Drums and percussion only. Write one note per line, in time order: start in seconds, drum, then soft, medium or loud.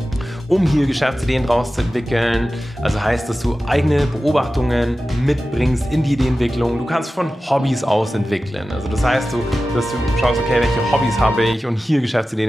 0.01 closed hi-hat soft
0.12 kick loud
0.12 closed hi-hat medium
0.28 closed hi-hat soft
0.40 closed hi-hat medium
0.55 closed hi-hat soft
0.66 kick medium
0.66 snare medium
0.66 clap medium
0.83 snare soft
0.83 closed hi-hat soft
0.95 closed hi-hat medium
1.11 closed hi-hat soft
1.23 kick loud
1.23 closed hi-hat medium
1.38 kick medium
1.38 closed hi-hat soft
1.50 closed hi-hat medium
1.66 closed hi-hat soft
1.78 kick loud
1.78 snare loud
1.78 clap medium
1.94 closed hi-hat soft
2.06 closed hi-hat medium
2.22 closed hi-hat soft
2.34 kick medium
2.34 closed hi-hat medium
2.49 closed hi-hat soft
2.61 closed hi-hat medium
2.77 closed hi-hat soft
2.88 kick medium
2.88 snare medium
2.88 clap medium
3.05 closed hi-hat soft
3.17 closed hi-hat medium
3.32 closed hi-hat soft
3.44 kick loud
3.44 closed hi-hat medium
3.60 kick medium
3.60 closed hi-hat soft
3.72 closed hi-hat medium
3.87 closed hi-hat soft
3.99 kick medium
3.99 snare loud
3.99 clap medium
4.16 closed hi-hat soft
4.27 closed hi-hat medium
4.43 closed hi-hat soft
4.55 kick loud
4.55 closed hi-hat medium
4.70 closed hi-hat soft
4.82 closed hi-hat medium
4.97 closed hi-hat soft
5.09 kick medium
5.09 snare medium
5.09 clap medium
5.26 snare soft
5.26 closed hi-hat soft
5.38 closed hi-hat medium
5.53 closed hi-hat soft
5.66 kick loud
5.66 closed hi-hat medium
5.81 kick medium
5.81 closed hi-hat soft
5.93 closed hi-hat medium
6.09 closed hi-hat soft
6.20 kick medium
6.20 snare loud
6.20 clap medium
6.37 closed hi-hat soft
6.49 closed hi-hat medium
6.65 closed hi-hat soft
7.87 snare medium
8.14 high tom medium
8.42 mid tom medium
8.58 mid tom medium
8.70 floor tom medium
8.86 floor tom medium
8.98 kick loud
8.98 crash loud
9.14 closed hi-hat soft
9.26 closed hi-hat medium
9.41 closed hi-hat soft
9.53 kick loud
9.53 snare loud
9.53 clap medium
9.69 snare soft
9.69 closed hi-hat soft
9.81 open hi-hat medium
9.96 closed hi-hat soft
10.08 kick loud
10.08 closed hi-hat medium
10.24 kick medium
10.24 closed hi-hat medium
10.36 closed hi-hat medium
10.51 closed hi-hat medium
10.63 kick loud
10.63 snare loud
10.63 clap medium
10.80 closed hi-hat soft
10.91 open hi-hat medium
11.07 closed hi-hat medium
11.18 kick loud
11.18 closed hi-hat medium
11.34 closed hi-hat medium
11.46 closed hi-hat medium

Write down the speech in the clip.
um hier Geschäftsideen draus zu entwickeln. Also heißt, dass du eigene Beobachtungen mitbringst in die Ideenentwicklung. Du kannst von Hobbys aus entwickeln. Also das heißt, du, dass du schaust, okay, welche Hobbys habe ich und hier Geschäftsideen